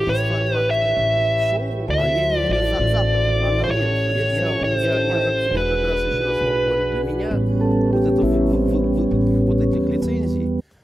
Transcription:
0.06 A1 E4 G4 B4 C#5
0.56 B4
0.71 E5
0.97 A1
1.87 D2 E4 F#4 A4 C5 E5
2.37 D5
2.49 A1 D5
2.79 A1
3.64 C#4 E4 G4 A4 C5
3.69 A1 C#5
4.61 A1 C5
5.49 E1 D4 F#4 G#4 B4
5.57 B4
6.11 B1
6.41 B1
7.29 A1 G3 B3 C#4
7.61 A4
7.93 G4
8.21 A1 E4
8.53 C4
8.84 C#4
9.11 A1
9.73 E2
10.02 E2

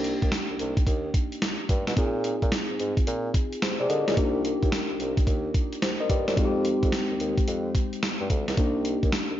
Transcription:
Already playing: C2 A#3 D4 D#4 G4
0.04 closed hi-hat
0.22 D#2, kick, closed hi-hat
0.32 snare, closed hi-hat
0.50 C2
0.59 C2, closed hi-hat
0.77 kick, closed hi-hat
0.87 D#2, kick, closed hi-hat
1.14 kick, closed hi-hat
1.32 closed hi-hat
1.42 snare, closed hi-hat
1.69 G2, kick, closed hi-hat
1.87 B2, snare, closed hi-hat
1.96 A#2 C4 D#4 F4 G#4, kick, closed hi-hat
2.24 closed hi-hat
2.42 A#2, kick, closed hi-hat
2.52 snare, closed hi-hat
2.70 G#2
2.80 G#2, closed hi-hat
2.97 kick, closed hi-hat
3.07 A#2, closed hi-hat
3.34 kick, closed hi-hat
3.52 closed hi-hat
3.62 G4 C5, snare, closed hi-hat
3.80 C3 G#4 D5
3.90 D3 A#4 D#5, closed hi-hat
4.08 C#3 F4 A#4, snare, closed hi-hat
4.16 C2 A#3 D4 D#4 G4, kick, closed hi-hat
4.45 closed hi-hat
4.63 D#2, kick, closed hi-hat
4.72 snare, closed hi-hat
4.91 C2
5.00 C2, closed hi-hat
5.17 kick, closed hi-hat
5.27 D#2, kick, closed hi-hat
5.54 kick, closed hi-hat
5.73 closed hi-hat
5.82 G4 C5, snare, closed hi-hat
6.00 A#4 D#5
6.10 G2 G4 D5, kick, closed hi-hat
6.28 F#2 G4 C5, snare, closed hi-hat
6.36 F2 G#3 C4 D#4 F#4, kick, closed hi-hat
6.45 G4
6.65 closed hi-hat
6.83 F2, kick, closed hi-hat
6.92 snare, closed hi-hat
7.11 D#2
7.20 D#2, closed hi-hat
7.38 kick, closed hi-hat
7.48 F2, closed hi-hat
7.75 kick, closed hi-hat
7.93 closed hi-hat
8.03 snare, closed hi-hat
8.21 G2
8.30 D2, kick, closed hi-hat
8.48 C#2, snare, closed hi-hat
8.57 C2 A#3 D4 D#4 G4, kick, closed hi-hat
8.85 closed hi-hat
9.03 D#2, kick, closed hi-hat
9.12 snare, closed hi-hat
9.31 C2

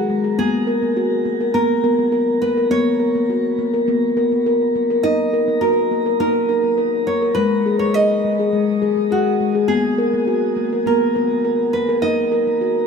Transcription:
Already playing: F#4
0.10 G#3
0.24 G#4
0.39 A#3 B3 G#4
0.67 A#4
0.82 A#3
0.97 F#4
1.25 A#3
1.41 A#4
1.54 A#3 B3 A#4
1.84 B3 A#4
1.99 A#3
2.12 A#4
2.42 A#3 B4
2.57 A#4
2.71 A#3 B3 C#5
3.00 A#4
3.15 A#3
3.30 F#4
3.58 A#3
3.74 A#4
3.88 A#3 B3
4.17 B3 A#4
4.32 A#3
4.46 A#4
4.75 A#3
4.90 A#4
5.03 A#3 D#4 D#5
5.33 A#4
5.48 A#3
5.61 F#4 A#4
5.91 A#3
6.06 A#4
6.20 A#3 D#4 A#4
6.49 D#4 A#4
6.64 A#3
6.78 A#4
7.07 A#3 C#5
7.22 A#4
7.35 G#3 B4
7.66 G#4
7.79 G#3 C#5
7.94 G#4 D#5
8.24 G#3
8.39 G#4
8.53 G#3
8.82 G#3 G#4
8.97 G#3
9.11 F#4 G#4
9.40 G#3
9.55 G#4
9.68 A#3 B3 G#4
9.98 A#4
10.14 A#3
10.27 F#4
10.56 A#3
10.73 A#4
10.86 A#3 B3 A#4
11.15 B3 A#4
11.31 A#3
11.45 A#4
11.73 A#3 B4
11.89 A#4
12.02 A#3 D#4 D#5
12.32 A#4
12.47 A#3
12.61 F#4

